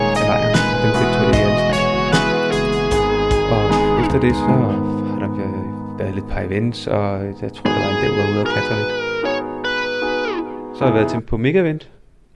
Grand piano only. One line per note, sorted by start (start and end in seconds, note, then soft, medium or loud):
0.00 0.96 D#3 medium
0.00 0.54 G#3 medium
0.00 0.96 A#3 medium
0.00 0.55 D#4 medium
0.00 0.55 G#4 medium
0.54 0.94 A#2 medium
0.54 0.92 G#3 medium
0.54 0.94 D#4 medium
0.54 0.94 G#4 medium
0.94 2.09 B2 medium
0.94 2.06 G#3 medium
0.94 2.06 B3 medium
0.94 2.07 E4 medium
0.94 2.07 F#4 medium
2.12 2.87 G#3 medium
2.12 2.87 B3 medium
2.12 2.88 E4 medium
2.12 2.88 G#4 medium
2.91 4.06 G#2 medium
2.91 4.06 D#3 medium
2.91 3.66 G#3 medium
2.91 3.66 B3 medium
2.91 3.67 D#4 medium
2.91 3.67 G#4 medium
3.69 4.45 G#3 medium
3.69 4.45 B3 medium
3.69 4.45 D#4 medium
3.69 4.45 G#4 medium
4.48 5.01 G#2 soft
4.48 5.02 D#3 soft
4.48 5.02 B3 soft
7.65 10.77 G#2 soft
7.65 10.77 D#3 soft
7.65 8.40 B3 soft
7.65 8.40 D#4 soft
7.65 8.40 F#4 soft
7.65 8.40 G#4 medium
8.43 9.18 B3 medium
8.43 9.19 D#4 soft
8.43 9.19 F#4 soft
8.43 9.19 G#4 medium
9.22 9.98 B3 medium
9.22 9.98 D#4 soft
9.22 9.98 F#4 soft
9.22 9.98 G#4 medium
10.01 10.76 B3 soft
10.01 10.77 D#4 soft
10.01 10.77 F#4 soft
10.01 10.77 G#4 medium
10.81 11.20 E2 medium
10.81 11.20 B2 soft
10.81 11.20 B3 medium
10.81 11.20 D#4 medium
10.81 11.20 E4 medium
10.81 11.20 G#4 medium